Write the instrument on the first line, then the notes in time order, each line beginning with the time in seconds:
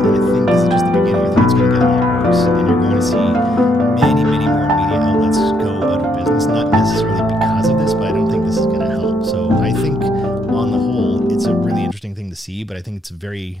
felt piano
Already playing: B1 B2 G3 B3 B4 D5 G5 B5
0.04 G3 A4
0.27 B4
0.48 F3 D5
0.71 G5
0.93 G3 B4
1.14 D5
1.36 B1 B2 B5
1.59 B4
1.81 B3 F5
2.02 B5
2.24 F3 D5
2.46 B4
2.68 B3 A4
2.91 B4
3.12 A3 D5
3.35 F5
3.57 B3 B4
3.80 D5
4.01 D2 D3 A5
4.24 A4
4.46 D4 F5
4.70 A5
4.91 A3 D5
5.14 A4
5.36 D4 G4
5.59 A4
5.82 C4 D5
6.04 F5
6.26 D4 A4
6.49 D5
6.72 A1 A2 A5
6.96 A4
7.18 A3 E5
7.41 A5
7.64 E3 C5
7.87 A4
8.09 A3 G4
8.33 A4
8.57 G3 C5
8.80 E5
9.03 A3 A4
9.27 C5
9.49 B1 B2 G5
9.75 G4
10.01 G3 G5
10.24 D5
10.48 B3 G4
10.74 B3
10.98 G3 A3
11.21 G4
11.45 F3 D5
11.70 G5